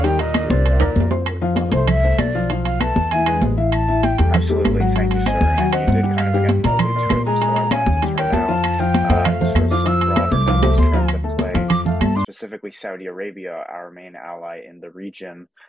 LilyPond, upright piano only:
\new Staff \with { instrumentName = "Upright piano" } { \time 4/4 \key c \mixolydian \tempo 4 = 196 <g g' g''>8 <bes bes' bes''>4 <c' c'' c'''>4 <bes bes' bes''>4 <c' c'' c'''>8 | \key f \major r8 <f f' f''>4 <a a' c''>4 <a a' c''>4 <f f' f''>8 | <f f' f''>4 <a a' b'>4 <e e' e''>8 <gis gis' b'>4 <e e' e''>8~ | <e e' e''>8 <e e' e''>4 <g g' a'>4 <g g' a'>4 <ges ges' ges''>8 |
<ges ges' ges''>4 <c' c'' ees''>4 <ges ges' ges''>8 <c' c'' ees''>4 <g g' g''>8~ | <g g' g''>8 <g g' g''>4 <bes bes' d''>4 <bes bes' d''>4 <aes aes' aes''>8 | <aes aes' aes''>4 <des' des'' f''>4 <g g' g''>8 <bes bes' des''>4 <f f' f''>8~ | <f f' f''>8 <f f' f''>4 <a a' c''>4 <a a' c''>4 <f f' f''>8 |
<f f' f''>4 <a a' c''>4 <f f' f''>8 <a a' c''>4 <f f' f''>8 | \key d \minor r8 <a a' a''>4 <f f' f''>4 <a a' a''>4 <d' d'' d'''>8 | }